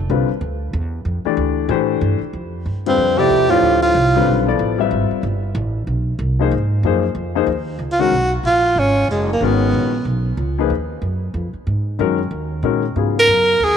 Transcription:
0.09 upright bass C2, grand piano D3 G3 C4 F4 B4
0.29 muted upright bass stroke
0.41 upright bass D2
0.73 upright bass E2
1.05 upright bass F2
1.25 grand piano E3 A3 D4 G4 D5, muted upright bass stroke
1.37 upright bass D2
1.69 upright bass A2, grand piano E3 A3 D4 G4 C5
2.01 upright bass G2
2.21 muted upright bass stroke
2.33 upright bass F2
2.66 upright bass G2
2.86 bass clarinet F2, grand piano D3 G3 C4 F4 B4, tenor saxophone C4
2.98 upright bass F2
3.17 bass clarinet C3, grand piano F3 B3 E4 A4 D5, tenor saxophone G4
3.30 upright bass E2
3.49 bass clarinet A2, grand piano F3 A3 D4 G4 D5, tenor saxophone F4
3.62 upright bass D2
3.81 bass clarinet A2, tenor saxophone F4
3.95 upright bass C2
4.15 grand piano D3 G3 C4 F4 B4
4.26 upright bass B1
4.47 grand piano F3 B3 E4 A4 D5
4.59 upright bass A1
4.78 grand piano G3 C4 F4 B4 E5
4.91 upright bass G#1
5.11 muted upright bass stroke
5.23 upright bass G1
5.55 upright bass A1
5.87 upright bass B1
6.19 upright bass C2
6.39 grand piano F3 A#3 D#4 G#4 C5
6.51 upright bass G#2
6.83 upright bass F#2, grand piano F3 A#3 D#4 G#4 C5
7.15 upright bass F2
7.35 grand piano F3 A#3 D#4 G#4 C5
7.47 upright bass D#2
7.79 upright bass C#2
7.92 tenor saxophone F4
7.99 grand piano D#3 G#3 C#4 F#4 A#4, tenor saxophone F#4
8.12 upright bass B1
8.43 upright bass A#1, tenor saxophone F4
8.76 upright bass G#1, tenor saxophone C#4
9.08 upright bass F#1, tenor saxophone G#3
9.33 tenor saxophone A#3
9.41 upright bass G#1, grand piano D#3 G#3 C#4 F#4 A#4
9.45 tenor saxophone B3
9.73 upright bass A#1
10.05 upright bass B1
10.37 upright bass C#2
10.58 grand piano F3 A#3 D#4 G#4 B4
10.70 upright bass D#2
11.02 upright bass F#2
11.34 upright bass F2
11.53 muted upright bass stroke
11.67 upright bass G#2
11.99 upright bass F#2, grand piano D#3 G#3 C#4 F#4 A#4
12.31 upright bass D#2
12.63 upright bass A#2, grand piano D#3 G#3 C#4 F#4 A#4
12.96 upright bass G#2, grand piano C#3 F#3 B3 F4 G#4
13.19 tenor saxophone A#4
13.27 upright bass F#2
13.60 upright bass D#2, tenor saxophone G#4

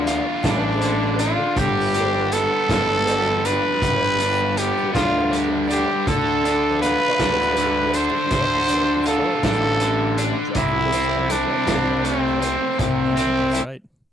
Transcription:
Already playing: picked electric bass D2, overdriven electric guitar D3 D4, trumpet F4
0.07 overdriven electric guitar F4, closed hi-hat
0.44 picked electric bass A1, trumpet D4, overdriven electric guitar D4, kick, snare, closed hi-hat
0.81 overdriven electric guitar D3, closed hi-hat
1.19 overdriven electric guitar D4, trumpet F4, closed hi-hat
1.56 picked electric bass G1, overdriven electric guitar G3, trumpet G4, kick, closed hi-hat
1.94 overdriven electric guitar D4, closed hi-hat
2.32 overdriven electric guitar B3, trumpet A4, closed hi-hat
2.69 picked electric bass G1, overdriven electric guitar D4, kick, snare, closed hi-hat
3.07 overdriven electric guitar G3, closed hi-hat
3.44 overdriven electric guitar D4, trumpet B4, closed hi-hat
3.82 picked electric bass G1, overdriven electric guitar G3, kick, closed hi-hat
4.19 overdriven electric guitar D4, closed hi-hat
4.57 overdriven electric guitar B3, trumpet G4, closed hi-hat
4.94 picked electric bass D2, overdriven electric guitar D4, trumpet F4, kick, snare, closed hi-hat
5.32 overdriven electric guitar G3, closed hi-hat
5.69 overdriven electric guitar D4, trumpet G4, closed hi-hat
6.07 picked electric bass D2, overdriven electric guitar D3, trumpet A4, kick, closed hi-hat
6.45 overdriven electric guitar D4, closed hi-hat
6.82 overdriven electric guitar F4, trumpet B4, closed hi-hat
7.19 picked electric bass D2, overdriven electric guitar D4, kick, snare, closed hi-hat
7.57 overdriven electric guitar D3, closed hi-hat
7.93 overdriven electric guitar D4, trumpet C5, closed hi-hat
8.31 picked electric bass D2, overdriven electric guitar D3, kick, closed hi-hat
8.68 overdriven electric guitar D4, closed hi-hat
9.06 overdriven electric guitar F4, trumpet A4, closed hi-hat
9.43 picked electric bass A1, overdriven electric guitar D4, trumpet A4, kick, snare, closed hi-hat
9.80 overdriven electric guitar D3, closed hi-hat
10.18 overdriven electric guitar D4, closed hi-hat
10.55 picked electric bass C2, overdriven electric guitar C3, trumpet E4, kick, closed hi-hat
10.92 overdriven electric guitar C4, closed hi-hat
11.29 trumpet D4, overdriven electric guitar E4, closed hi-hat
11.67 picked electric bass C2, overdriven electric guitar C4, kick, snare, closed hi-hat
12.04 overdriven electric guitar A3, trumpet C4, closed hi-hat
12.41 overdriven electric guitar C4, closed hi-hat
12.78 picked electric bass C2, overdriven electric guitar C3, trumpet C4, kick, closed hi-hat
13.16 overdriven electric guitar C4, closed hi-hat
13.53 overdriven electric guitar E4, closed hi-hat

